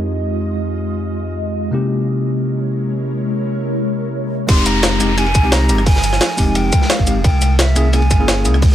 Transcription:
Already playing: tine electric piano F2 G#3 C4 D#4 G4, ambient pad G#3 F4 D#5
1.71 tine electric piano C3 G#3 A#3 C#4 E4 G4, ambient pad G#3 E4 A#4 C#5
4.47 sub bass F1, ambient pad F3 G#3 D#4, tine electric piano G#3 C4 D#4 G4, flute C6, kick, closed hi-hat, crash, ride, downlifter
4.66 flute A#5, closed hi-hat, ride, shaker
4.83 snare, closed hi-hat, ride
5.00 sub bass F1, tine electric piano G#3 C4 D#4 G4, cross-stick, closed hi-hat, ride, shaker
5.17 tine electric piano G#3 C4 D#4 G4, flute G#5, cross-stick, closed hi-hat, ride
5.26 ride
5.35 sub bass C2, kick, closed hi-hat, ride, shaker
5.43 tine electric piano G#3 C4 D#4 G4
5.52 flute A#5, snare, closed hi-hat, ride
5.68 sub bass G1, tine electric piano G#3 C4 D#4 G4, closed hi-hat, ride, shaker
5.78 cross-stick
5.86 flute G#5, kick, closed hi-hat, open hi-hat
5.96 snare
6.04 closed hi-hat, ride, shaker
6.13 cross-stick, snare
6.21 snare, closed hi-hat, ride
6.37 sub bass F1, tine electric piano G#3 C4 D#4 G4, kick, open hi-hat, ride, shaker
6.55 flute G5, closed hi-hat, ride
6.72 kick, closed hi-hat, ride, shaker
6.82 snare
6.90 flute F5, snare, closed hi-hat, ride
6.99 sub bass G#1, kick
7.06 tine electric piano G#3 C4 D#4 G4, closed hi-hat, ride, shaker
7.16 sub bass D#1
7.24 sub bass C2, ambient pad E3 A#3 C#4, flute G5, kick, closed hi-hat, ride
7.42 closed hi-hat, ride, shaker
7.59 flute E5, snare, closed hi-hat, ride
7.75 sub bass C2, tine electric piano A#3 C#4 E4 G#4, cross-stick, closed hi-hat, ride, shaker
7.93 tine electric piano A#3 C#4 E4 G#4, flute G#5, cross-stick, closed hi-hat, ride
8.02 ride
8.11 sub bass G1, kick, closed hi-hat, ride, shaker
8.19 tine electric piano A#3 C#4 E4 G#4
8.28 snare, closed hi-hat, ride
8.44 sub bass C#2, tine electric piano A#3 C#4 E4 G#4, closed hi-hat, ride, shaker
8.54 cross-stick
8.62 kick, closed hi-hat, open hi-hat

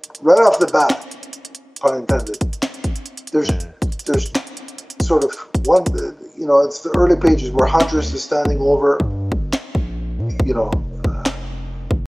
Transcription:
0.04 closed hi-hat
0.15 closed hi-hat
0.37 closed hi-hat
0.47 closed hi-hat
0.54 closed hi-hat
0.61 closed hi-hat
0.68 closed hi-hat
0.80 closed hi-hat
0.90 snare, clap, closed hi-hat
1.01 closed hi-hat
1.11 closed hi-hat
1.23 closed hi-hat
1.33 closed hi-hat
1.45 closed hi-hat
1.55 closed hi-hat
1.76 closed hi-hat
1.88 closed hi-hat
2.09 kick, closed hi-hat
2.19 closed hi-hat
2.27 closed hi-hat
2.34 closed hi-hat
2.41 kick, closed hi-hat
2.53 closed hi-hat
2.63 snare, clap, closed hi-hat
2.74 closed hi-hat
2.84 kick, closed hi-hat
2.96 closed hi-hat
3.06 closed hi-hat
3.17 closed hi-hat
3.27 closed hi-hat
3.49 kick, closed hi-hat
3.60 closed hi-hat
3.82 kick, closed hi-hat
3.92 closed hi-hat
3.99 closed hi-hat
4.06 closed hi-hat
4.14 kick, closed hi-hat
4.26 closed hi-hat
4.35 snare, clap, closed hi-hat
4.47 closed hi-hat
4.57 closed hi-hat
4.68 closed hi-hat
4.78 closed hi-hat
4.90 closed hi-hat
5.00 kick, closed hi-hat
5.22 closed hi-hat
5.33 closed hi-hat
5.54 kick, closed hi-hat
5.65 closed hi-hat
5.76 closed hi-hat
5.86 kick, closed hi-hat
5.98 closed hi-hat
6.94 808-style bass G1, kick
7.27 808-style bass G1, kick
7.59 808-style bass G1, kick
7.80 snare, clap
7.92 808-style bass D2
8.45 808-style bass G1, kick
9.00 808-style bass G2, kick
9.32 808-style bass G1, kick
9.53 snare, clap
9.75 808-style bass A#1, kick
10.18 808-style bass A#2
10.30 808-style bass A#1
10.40 808-style bass F1, kick
10.72 808-style bass F1, kick
11.04 808-style bass F1, kick
11.26 snare, clap
11.91 808-style bass F1, kick

